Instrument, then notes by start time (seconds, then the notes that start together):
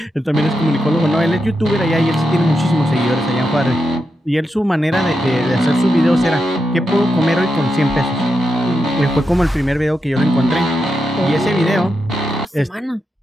distorted electric guitar
0.35 C#2 G#2 C#3
1.00 G#2 D#3 G#3
1.32 C#2 G#2
1.65 C#2 G#2 C#3
1.97 D#2 A#2 D#3
2.95 C#2 G#2 C#3
3.62 E2 B2 E3
4.92 C#2 G#2 C#3
5.23 F#2 C#3 F#3
5.57 B2 F#3 B3
6.23 F#3 C#4 F#4
6.55 B2 F#3
6.87 B2 F#3 B3
7.21 C#3 G#3 C#4
8.19 B2 F#3 B3
8.84 C#3 G#3 C#4
10.16 B2 F#3 B3
10.49 E3 B3 E4
10.81 C#2 G#2 C#3
11.46 G#2 D#3 G#3
11.79 C#2 G#2
12.10 C#2 G#2 C#3